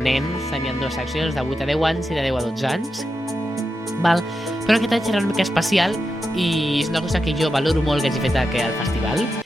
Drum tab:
SH |----------------|x-xxx-x-x-x-x-xx|x-xxx-x-x-x-x-xx|x-xxx-x-x-x-x-xx|
BD |----------------|----------------|----------------|o---o---o---o---|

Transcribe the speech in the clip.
nens, tenien dues seccions de 8 a 10 anys i de 10 a 12 anys, Val? Però aquest any serà una mica especial i és una cosa que jo valoro molt que hagi fet al festival